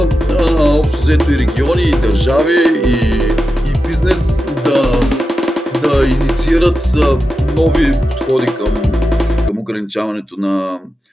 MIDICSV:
0, 0, Header, 1, 4, 480
1, 0, Start_track
1, 0, Key_signature, 1, "minor"
1, 0, Tempo, 363636
1, 145, Time_signature, 4, 2, 24, 8
1, 12524, End_track
2, 0, Start_track
2, 0, Title_t, "Ambient pad"
2, 0, Program_c, 0, 92
2, 0, Note_on_c, 0, 64, 82
2, 0, Note_on_c, 0, 69, 77
2, 145, Note_on_c, 0, 67, 70
2, 145, Note_on_c, 0, 71, 88
2, 3933, Note_off_c, 0, 69, 0
2, 3946, Note_off_c, 0, 71, 0
2, 3985, Note_on_c, 0, 74, 91
2, 3986, Note_on_c, 0, 72, 74
2, 7772, Note_off_c, 0, 64, 0
2, 7772, Note_off_c, 0, 67, 0
2, 7786, Note_off_c, 0, 74, 0
2, 7787, Note_off_c, 0, 72, 0
2, 7826, Note_on_c, 0, 76, 89
2, 7828, Note_on_c, 0, 74, 73
2, 7829, Note_on_c, 0, 66, 79
2, 7829, Note_on_c, 0, 67, 75
2, 11628, Note_off_c, 0, 66, 0
2, 11628, Note_off_c, 0, 67, 0
2, 11628, Note_off_c, 0, 74, 0
2, 11664, Note_on_c, 0, 72, 72
2, 11665, Note_on_c, 0, 69, 73
2, 11666, Note_on_c, 0, 67, 77
2, 12524, Note_off_c, 0, 67, 0
2, 12524, Note_off_c, 0, 69, 0
2, 12524, Note_off_c, 0, 72, 0
2, 12524, Note_off_c, 0, 76, 0
2, 12524, End_track
3, 0, Start_track
3, 0, Title_t, "Sub bass"
3, 0, Program_c, 1, 38
3, 144, Note_on_c, 1, 31, 96
3, 1087, Note_off_c, 1, 31, 0
3, 1342, Note_on_c, 1, 38, 85
3, 1825, Note_on_c, 1, 35, 102
3, 1845, Note_off_c, 1, 38, 0
3, 1940, Note_off_c, 1, 35, 0
3, 2543, Note_on_c, 1, 31, 99
3, 2785, Note_on_c, 1, 35, 101
3, 2805, Note_off_c, 1, 31, 0
3, 2900, Note_off_c, 1, 35, 0
3, 3746, Note_on_c, 1, 31, 94
3, 3861, Note_off_c, 1, 31, 0
3, 3984, Note_on_c, 1, 26, 98
3, 4926, Note_off_c, 1, 26, 0
3, 5184, Note_on_c, 1, 33, 84
3, 5665, Note_on_c, 1, 31, 100
3, 5685, Note_off_c, 1, 33, 0
3, 5780, Note_off_c, 1, 31, 0
3, 6383, Note_on_c, 1, 26, 99
3, 6622, Note_on_c, 1, 31, 103
3, 6642, Note_off_c, 1, 26, 0
3, 6739, Note_off_c, 1, 31, 0
3, 7825, Note_on_c, 1, 28, 99
3, 8767, Note_off_c, 1, 28, 0
3, 9024, Note_on_c, 1, 35, 87
3, 9506, Note_on_c, 1, 31, 99
3, 9526, Note_off_c, 1, 35, 0
3, 9621, Note_off_c, 1, 31, 0
3, 10225, Note_on_c, 1, 28, 100
3, 10465, Note_on_c, 1, 31, 108
3, 10485, Note_off_c, 1, 28, 0
3, 10581, Note_off_c, 1, 31, 0
3, 11424, Note_on_c, 1, 28, 91
3, 11540, Note_off_c, 1, 28, 0
3, 11666, Note_on_c, 1, 33, 102
3, 12524, Note_off_c, 1, 33, 0
3, 12524, End_track
4, 0, Start_track
4, 0, Title_t, "Drums"
4, 32, Note_on_c, 9, 42, 39
4, 143, Note_off_c, 9, 42, 0
4, 143, Note_on_c, 9, 42, 91
4, 144, Note_on_c, 9, 36, 110
4, 274, Note_on_c, 9, 38, 49
4, 275, Note_off_c, 9, 42, 0
4, 276, Note_off_c, 9, 36, 0
4, 386, Note_off_c, 9, 38, 0
4, 386, Note_on_c, 9, 38, 45
4, 386, Note_on_c, 9, 42, 63
4, 514, Note_off_c, 9, 38, 0
4, 514, Note_on_c, 9, 38, 60
4, 518, Note_off_c, 9, 42, 0
4, 625, Note_off_c, 9, 38, 0
4, 625, Note_on_c, 9, 38, 111
4, 625, Note_on_c, 9, 42, 88
4, 754, Note_off_c, 9, 38, 0
4, 754, Note_on_c, 9, 38, 54
4, 757, Note_off_c, 9, 42, 0
4, 866, Note_off_c, 9, 38, 0
4, 866, Note_on_c, 9, 38, 50
4, 866, Note_on_c, 9, 42, 71
4, 993, Note_off_c, 9, 42, 0
4, 993, Note_on_c, 9, 42, 44
4, 998, Note_off_c, 9, 38, 0
4, 1105, Note_off_c, 9, 42, 0
4, 1105, Note_on_c, 9, 36, 106
4, 1105, Note_on_c, 9, 42, 84
4, 1234, Note_on_c, 9, 38, 44
4, 1237, Note_off_c, 9, 36, 0
4, 1237, Note_off_c, 9, 42, 0
4, 1345, Note_on_c, 9, 42, 70
4, 1366, Note_off_c, 9, 38, 0
4, 1473, Note_on_c, 9, 36, 92
4, 1477, Note_off_c, 9, 42, 0
4, 1585, Note_on_c, 9, 38, 116
4, 1585, Note_on_c, 9, 42, 87
4, 1605, Note_off_c, 9, 36, 0
4, 1713, Note_on_c, 9, 36, 96
4, 1717, Note_off_c, 9, 38, 0
4, 1717, Note_off_c, 9, 42, 0
4, 1824, Note_on_c, 9, 42, 67
4, 1845, Note_off_c, 9, 36, 0
4, 1954, Note_on_c, 9, 38, 54
4, 1956, Note_off_c, 9, 42, 0
4, 2065, Note_on_c, 9, 36, 110
4, 2066, Note_on_c, 9, 42, 92
4, 2086, Note_off_c, 9, 38, 0
4, 2195, Note_on_c, 9, 38, 43
4, 2197, Note_off_c, 9, 36, 0
4, 2198, Note_off_c, 9, 42, 0
4, 2305, Note_on_c, 9, 36, 90
4, 2306, Note_on_c, 9, 42, 66
4, 2327, Note_off_c, 9, 38, 0
4, 2434, Note_off_c, 9, 36, 0
4, 2434, Note_on_c, 9, 36, 103
4, 2438, Note_off_c, 9, 42, 0
4, 2545, Note_on_c, 9, 38, 114
4, 2545, Note_on_c, 9, 42, 85
4, 2566, Note_off_c, 9, 36, 0
4, 2674, Note_off_c, 9, 38, 0
4, 2674, Note_on_c, 9, 38, 47
4, 2677, Note_off_c, 9, 42, 0
4, 2786, Note_on_c, 9, 42, 68
4, 2806, Note_off_c, 9, 38, 0
4, 2913, Note_on_c, 9, 36, 103
4, 2918, Note_off_c, 9, 42, 0
4, 3025, Note_on_c, 9, 42, 90
4, 3045, Note_off_c, 9, 36, 0
4, 3154, Note_on_c, 9, 38, 58
4, 3157, Note_off_c, 9, 42, 0
4, 3264, Note_on_c, 9, 42, 69
4, 3286, Note_off_c, 9, 38, 0
4, 3391, Note_on_c, 9, 38, 59
4, 3396, Note_off_c, 9, 42, 0
4, 3502, Note_off_c, 9, 38, 0
4, 3502, Note_on_c, 9, 38, 124
4, 3502, Note_on_c, 9, 42, 85
4, 3634, Note_off_c, 9, 38, 0
4, 3634, Note_off_c, 9, 42, 0
4, 3743, Note_on_c, 9, 38, 46
4, 3743, Note_on_c, 9, 42, 69
4, 3872, Note_off_c, 9, 38, 0
4, 3872, Note_on_c, 9, 38, 44
4, 3875, Note_off_c, 9, 42, 0
4, 3982, Note_on_c, 9, 42, 94
4, 3984, Note_on_c, 9, 36, 113
4, 4004, Note_off_c, 9, 38, 0
4, 4114, Note_off_c, 9, 42, 0
4, 4114, Note_on_c, 9, 38, 46
4, 4116, Note_off_c, 9, 36, 0
4, 4224, Note_off_c, 9, 38, 0
4, 4224, Note_on_c, 9, 38, 46
4, 4224, Note_on_c, 9, 42, 67
4, 4354, Note_off_c, 9, 38, 0
4, 4354, Note_on_c, 9, 38, 56
4, 4356, Note_off_c, 9, 42, 0
4, 4465, Note_off_c, 9, 38, 0
4, 4465, Note_on_c, 9, 38, 114
4, 4465, Note_on_c, 9, 42, 90
4, 4595, Note_off_c, 9, 38, 0
4, 4595, Note_on_c, 9, 38, 54
4, 4597, Note_off_c, 9, 42, 0
4, 4706, Note_off_c, 9, 38, 0
4, 4706, Note_on_c, 9, 38, 50
4, 4706, Note_on_c, 9, 42, 69
4, 4834, Note_off_c, 9, 42, 0
4, 4834, Note_on_c, 9, 42, 45
4, 4838, Note_off_c, 9, 38, 0
4, 4945, Note_off_c, 9, 42, 0
4, 4945, Note_on_c, 9, 36, 107
4, 4945, Note_on_c, 9, 42, 88
4, 5074, Note_on_c, 9, 38, 47
4, 5077, Note_off_c, 9, 36, 0
4, 5077, Note_off_c, 9, 42, 0
4, 5185, Note_on_c, 9, 42, 66
4, 5206, Note_off_c, 9, 38, 0
4, 5313, Note_on_c, 9, 36, 94
4, 5317, Note_off_c, 9, 42, 0
4, 5424, Note_on_c, 9, 38, 117
4, 5424, Note_on_c, 9, 42, 89
4, 5445, Note_off_c, 9, 36, 0
4, 5553, Note_on_c, 9, 36, 93
4, 5556, Note_off_c, 9, 38, 0
4, 5556, Note_off_c, 9, 42, 0
4, 5662, Note_on_c, 9, 42, 76
4, 5664, Note_off_c, 9, 36, 0
4, 5664, Note_on_c, 9, 36, 98
4, 5793, Note_on_c, 9, 38, 44
4, 5794, Note_off_c, 9, 42, 0
4, 5796, Note_off_c, 9, 36, 0
4, 5906, Note_off_c, 9, 38, 0
4, 5906, Note_on_c, 9, 38, 41
4, 5906, Note_on_c, 9, 42, 66
4, 6032, Note_off_c, 9, 38, 0
4, 6032, Note_on_c, 9, 38, 53
4, 6038, Note_off_c, 9, 42, 0
4, 6143, Note_off_c, 9, 38, 0
4, 6143, Note_on_c, 9, 38, 102
4, 6143, Note_on_c, 9, 42, 77
4, 6273, Note_off_c, 9, 38, 0
4, 6273, Note_off_c, 9, 42, 0
4, 6273, Note_on_c, 9, 38, 110
4, 6273, Note_on_c, 9, 42, 85
4, 6383, Note_off_c, 9, 38, 0
4, 6383, Note_off_c, 9, 42, 0
4, 6383, Note_on_c, 9, 38, 101
4, 6383, Note_on_c, 9, 42, 80
4, 6512, Note_off_c, 9, 38, 0
4, 6512, Note_off_c, 9, 42, 0
4, 6512, Note_on_c, 9, 38, 106
4, 6512, Note_on_c, 9, 42, 84
4, 6623, Note_off_c, 9, 38, 0
4, 6623, Note_off_c, 9, 42, 0
4, 6623, Note_on_c, 9, 38, 107
4, 6623, Note_on_c, 9, 42, 81
4, 6751, Note_off_c, 9, 38, 0
4, 6751, Note_off_c, 9, 42, 0
4, 6751, Note_on_c, 9, 38, 107
4, 6751, Note_on_c, 9, 42, 82
4, 6863, Note_off_c, 9, 38, 0
4, 6863, Note_off_c, 9, 42, 0
4, 6863, Note_on_c, 9, 38, 101
4, 6863, Note_on_c, 9, 42, 81
4, 6990, Note_off_c, 9, 38, 0
4, 6990, Note_off_c, 9, 42, 0
4, 6990, Note_on_c, 9, 38, 101
4, 6990, Note_on_c, 9, 42, 80
4, 7103, Note_off_c, 9, 38, 0
4, 7103, Note_off_c, 9, 42, 0
4, 7103, Note_on_c, 9, 38, 89
4, 7103, Note_on_c, 9, 42, 71
4, 7167, Note_off_c, 9, 38, 0
4, 7167, Note_off_c, 9, 42, 0
4, 7167, Note_on_c, 9, 38, 90
4, 7167, Note_on_c, 9, 42, 69
4, 7232, Note_off_c, 9, 38, 0
4, 7232, Note_off_c, 9, 42, 0
4, 7232, Note_on_c, 9, 38, 99
4, 7232, Note_on_c, 9, 42, 78
4, 7343, Note_off_c, 9, 38, 0
4, 7343, Note_off_c, 9, 42, 0
4, 7343, Note_on_c, 9, 38, 108
4, 7343, Note_on_c, 9, 42, 83
4, 7473, Note_off_c, 9, 38, 0
4, 7473, Note_on_c, 9, 38, 51
4, 7475, Note_off_c, 9, 42, 0
4, 7585, Note_off_c, 9, 38, 0
4, 7585, Note_on_c, 9, 38, 101
4, 7585, Note_on_c, 9, 42, 80
4, 7713, Note_off_c, 9, 38, 0
4, 7713, Note_off_c, 9, 42, 0
4, 7713, Note_on_c, 9, 38, 106
4, 7713, Note_on_c, 9, 42, 80
4, 7826, Note_off_c, 9, 42, 0
4, 7826, Note_on_c, 9, 36, 118
4, 7826, Note_on_c, 9, 42, 92
4, 7826, Note_on_c, 9, 49, 97
4, 7845, Note_off_c, 9, 38, 0
4, 7955, Note_on_c, 9, 38, 47
4, 7958, Note_off_c, 9, 36, 0
4, 7958, Note_off_c, 9, 42, 0
4, 7958, Note_off_c, 9, 49, 0
4, 8067, Note_off_c, 9, 38, 0
4, 8067, Note_on_c, 9, 38, 46
4, 8067, Note_on_c, 9, 42, 67
4, 8193, Note_off_c, 9, 38, 0
4, 8193, Note_on_c, 9, 38, 58
4, 8199, Note_off_c, 9, 42, 0
4, 8306, Note_off_c, 9, 38, 0
4, 8306, Note_on_c, 9, 38, 116
4, 8306, Note_on_c, 9, 42, 87
4, 8435, Note_off_c, 9, 38, 0
4, 8435, Note_on_c, 9, 38, 57
4, 8438, Note_off_c, 9, 42, 0
4, 8547, Note_off_c, 9, 38, 0
4, 8547, Note_on_c, 9, 38, 51
4, 8547, Note_on_c, 9, 42, 71
4, 8676, Note_off_c, 9, 42, 0
4, 8676, Note_on_c, 9, 42, 45
4, 8679, Note_off_c, 9, 38, 0
4, 8786, Note_on_c, 9, 36, 104
4, 8787, Note_off_c, 9, 42, 0
4, 8787, Note_on_c, 9, 42, 87
4, 8916, Note_on_c, 9, 38, 44
4, 8918, Note_off_c, 9, 36, 0
4, 8919, Note_off_c, 9, 42, 0
4, 9027, Note_on_c, 9, 42, 68
4, 9048, Note_off_c, 9, 38, 0
4, 9155, Note_on_c, 9, 36, 94
4, 9159, Note_off_c, 9, 42, 0
4, 9267, Note_on_c, 9, 38, 121
4, 9267, Note_on_c, 9, 42, 93
4, 9287, Note_off_c, 9, 36, 0
4, 9395, Note_on_c, 9, 36, 98
4, 9399, Note_off_c, 9, 38, 0
4, 9399, Note_off_c, 9, 42, 0
4, 9509, Note_on_c, 9, 42, 66
4, 9527, Note_off_c, 9, 36, 0
4, 9639, Note_on_c, 9, 38, 51
4, 9641, Note_off_c, 9, 42, 0
4, 9747, Note_on_c, 9, 36, 113
4, 9748, Note_on_c, 9, 42, 92
4, 9771, Note_off_c, 9, 38, 0
4, 9877, Note_on_c, 9, 38, 44
4, 9879, Note_off_c, 9, 36, 0
4, 9880, Note_off_c, 9, 42, 0
4, 9987, Note_on_c, 9, 36, 93
4, 9989, Note_on_c, 9, 42, 66
4, 10009, Note_off_c, 9, 38, 0
4, 10116, Note_off_c, 9, 36, 0
4, 10116, Note_on_c, 9, 36, 97
4, 10121, Note_off_c, 9, 42, 0
4, 10228, Note_on_c, 9, 38, 121
4, 10228, Note_on_c, 9, 42, 92
4, 10248, Note_off_c, 9, 36, 0
4, 10357, Note_off_c, 9, 38, 0
4, 10357, Note_on_c, 9, 38, 49
4, 10360, Note_off_c, 9, 42, 0
4, 10468, Note_on_c, 9, 42, 68
4, 10489, Note_off_c, 9, 38, 0
4, 10596, Note_on_c, 9, 36, 98
4, 10600, Note_off_c, 9, 42, 0
4, 10707, Note_on_c, 9, 42, 88
4, 10728, Note_off_c, 9, 36, 0
4, 10836, Note_on_c, 9, 38, 58
4, 10839, Note_off_c, 9, 42, 0
4, 10946, Note_on_c, 9, 42, 67
4, 10968, Note_off_c, 9, 38, 0
4, 11075, Note_on_c, 9, 38, 57
4, 11078, Note_off_c, 9, 42, 0
4, 11186, Note_off_c, 9, 38, 0
4, 11186, Note_on_c, 9, 38, 123
4, 11186, Note_on_c, 9, 42, 87
4, 11318, Note_off_c, 9, 38, 0
4, 11318, Note_off_c, 9, 42, 0
4, 11427, Note_on_c, 9, 38, 44
4, 11427, Note_on_c, 9, 42, 66
4, 11556, Note_off_c, 9, 38, 0
4, 11556, Note_on_c, 9, 38, 45
4, 11559, Note_off_c, 9, 42, 0
4, 11666, Note_on_c, 9, 36, 117
4, 11666, Note_on_c, 9, 42, 89
4, 11688, Note_off_c, 9, 38, 0
4, 11795, Note_on_c, 9, 38, 46
4, 11798, Note_off_c, 9, 36, 0
4, 11798, Note_off_c, 9, 42, 0
4, 11905, Note_off_c, 9, 38, 0
4, 11905, Note_on_c, 9, 38, 45
4, 11905, Note_on_c, 9, 42, 65
4, 12034, Note_off_c, 9, 38, 0
4, 12034, Note_on_c, 9, 38, 58
4, 12037, Note_off_c, 9, 42, 0
4, 12144, Note_off_c, 9, 38, 0
4, 12144, Note_on_c, 9, 38, 114
4, 12144, Note_on_c, 9, 42, 87
4, 12273, Note_off_c, 9, 38, 0
4, 12273, Note_on_c, 9, 38, 53
4, 12276, Note_off_c, 9, 42, 0
4, 12383, Note_off_c, 9, 38, 0
4, 12383, Note_on_c, 9, 38, 51
4, 12383, Note_on_c, 9, 42, 72
4, 12515, Note_off_c, 9, 38, 0
4, 12515, Note_off_c, 9, 42, 0
4, 12524, End_track
0, 0, End_of_file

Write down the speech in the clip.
а, общо взето и региони, и държави, и, и бизнес да, да инициират а, нови подходи към, към ограничаването на,